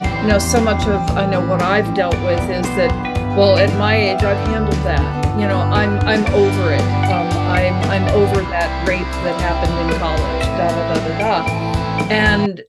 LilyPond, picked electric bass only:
\new Staff \with { instrumentName = "Picked electric bass" } { \clef bass \time 4/4 \key a \minor \tempo 4 = 115 a,,8 e,4. a,,2 | g,,8 b,,4. g,,2 | g,,8 d,4. g,,2 | g,,2 g,,8 g,,4. |
c,2 c,8 c,4. | a,,2 a,,8 a,,4. | }